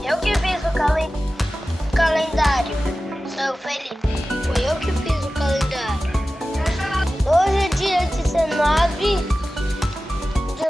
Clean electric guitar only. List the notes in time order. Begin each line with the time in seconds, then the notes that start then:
0.09 B3
0.22 muted clean electric guitar stroke
0.35 A3
0.62 muted clean electric guitar stroke
0.75 B3
0.88 muted clean electric guitar stroke
1.01 D4
1.14 D4
1.54 E4
1.67 muted clean electric guitar stroke
1.80 D4
1.93 B3
2.20 A3
2.33 muted clean electric guitar stroke
2.46 C#4
2.72 muted clean electric guitar stroke
2.85 E4
2.99 muted clean electric guitar stroke
3.12 E4
3.25 C#4
3.65 B3
3.78 muted clean electric guitar stroke
3.91 A3
4.04 A3
4.30 B3
4.44 muted clean electric guitar stroke
4.57 A3
4.83 muted clean electric guitar stroke
4.96 B3
5.10 muted clean electric guitar stroke
5.23 D4
5.36 D4
5.75 E4
5.88 muted clean electric guitar stroke
6.01 D4
6.15 A3
6.41 B3
6.54 muted clean electric guitar stroke
6.67 A3
6.94 muted clean electric guitar stroke
7.07 B3
7.20 muted clean electric guitar stroke
7.33 C#4
7.46 C#4
7.86 E4
7.99 muted clean electric guitar stroke
8.12 B3
8.25 A3
8.51 B3
8.64 muted clean electric guitar stroke
8.78 A3
9.04 muted clean electric guitar stroke
9.17 B3
9.30 muted clean electric guitar stroke
9.43 D4
9.56 D4
9.96 E4
10.09 muted clean electric guitar stroke
10.22 D4
10.35 A#3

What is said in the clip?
eu que fiz o calen- calendário. Sou o Felipe. Foi eu que fiz o calendário. Hoje é dia 19 de